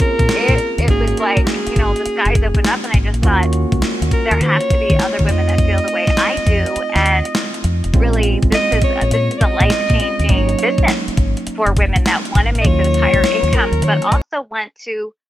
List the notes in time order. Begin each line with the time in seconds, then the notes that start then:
Already playing: A#3 G#4
0.00 C4 C#4 F4 A#4, muted fingered electric bass stroke, kick, closed hi-hat
0.19 A#2, kick, closed hi-hat
0.29 snare, closed hi-hat
0.48 A#2, kick, closed hi-hat
0.58 closed hi-hat
0.78 D#2, closed hi-hat
0.87 G#1 A#3 C#4 D#4 F#4 G#4, kick, closed hi-hat
1.08 closed hi-hat
1.17 A#4, closed hi-hat
1.37 muted fingered electric bass stroke, kick, closed hi-hat
1.44 G4, snare, closed hi-hat
1.49 G#4
1.67 muted fingered electric bass stroke, closed hi-hat
1.76 G#1, kick, closed hi-hat
1.96 closed hi-hat
2.06 muted fingered electric bass stroke, closed hi-hat
2.25 F#1, closed hi-hat
2.35 kick, closed hi-hat
2.55 kick, closed hi-hat
2.65 snare, closed hi-hat
2.84 closed hi-hat
2.94 G#1, kick, closed hi-hat
3.13 A#1, closed hi-hat
3.23 D#2 A#3 C#4 F4 F#4, kick, closed hi-hat
3.43 closed hi-hat
3.53 closed hi-hat
3.72 C#2, kick, closed hi-hat
3.82 muted fingered electric bass stroke, snare, closed hi-hat
4.02 D#2, closed hi-hat
4.11 A#4, kick, closed hi-hat
4.31 D#2, closed hi-hat
4.41 D#3 C#5, closed hi-hat
4.61 closed hi-hat
4.70 muted fingered electric bass stroke, kick, closed hi-hat
4.90 D#3, kick, closed hi-hat
5.00 snare, closed hi-hat
5.19 D#3, kick, closed hi-hat
5.26 F2 A3 C4 D#4 D5, closed hi-hat
5.30 F4 D#5
5.49 closed hi-hat
5.58 kick, closed hi-hat
5.78 closed hi-hat
5.88 closed hi-hat
6.07 muted fingered electric bass stroke, kick, snare, closed hi-hat
6.17 snare, closed hi-hat
6.37 muted fingered electric bass stroke, closed hi-hat
6.47 F2, kick, closed hi-hat
6.66 closed hi-hat
6.76 muted fingered electric bass stroke, closed hi-hat
6.96 D#2, snare, closed hi-hat
7.06 closed hi-hat
7.25 closed hi-hat
7.35 snare, closed hi-hat
7.54 closed hi-hat
7.64 F2, closed hi-hat
7.84 F1, closed hi-hat
7.93 A#1 G#3 C4 C#4 F4, kick, closed hi-hat
8.13 closed hi-hat
8.23 closed hi-hat
8.43 G#1, kick, closed hi-hat
8.52 D#5, muted fingered electric bass stroke, snare, closed hi-hat
8.72 A#1, closed hi-hat
8.82 C#5, kick, closed hi-hat
9.01 A#1, closed hi-hat
9.11 A#2 C#5, closed hi-hat
9.31 closed hi-hat
9.38 D5, muted fingered electric bass stroke, kick, closed hi-hat
9.42 D#5
9.60 A#2, kick, closed hi-hat
9.70 snare, closed hi-hat
9.90 A#2, kick, closed hi-hat
10.00 G#3 C4 C#4 F4 D#5, closed hi-hat
10.19 D#2, closed hi-hat
10.28 G#1 F#3 A#3 C#4 D4 C#5, kick, closed hi-hat
10.37 D#4
10.49 closed hi-hat
10.59 closed hi-hat
10.78 muted fingered electric bass stroke, kick, closed hi-hat
10.88 snare, closed hi-hat
11.08 muted fingered electric bass stroke, closed hi-hat
11.17 G#1, kick, closed hi-hat
11.37 closed hi-hat
11.47 muted fingered electric bass stroke, closed hi-hat
11.66 F#1, closed hi-hat
11.77 kick, closed hi-hat
11.96 kick, closed hi-hat
12.06 snare, closed hi-hat
12.25 closed hi-hat
12.35 G#1, kick, closed hi-hat
12.55 A#1, closed hi-hat
12.61 D#2 F#3 A#3 D#5, kick, closed hi-hat
12.65 C#4 F4 C#5
12.84 closed hi-hat
12.94 closed hi-hat
13.14 C#2, kick, closed hi-hat
13.23 muted fingered electric bass stroke, snare, closed hi-hat
13.43 D#2, closed hi-hat
13.53 A#4, kick, closed hi-hat
13.72 D#2, closed hi-hat
13.82 D#3 C#5, closed hi-hat
14.02 closed hi-hat
14.08 D#5, muted fingered electric bass stroke, kick, closed hi-hat
14.16 C#5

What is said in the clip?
it it was like, you know, the skies opened up and I just thought there has to be other women that feel the way I do and really this is a, this is a life-changing business for women that want to make those higher incomes but also want to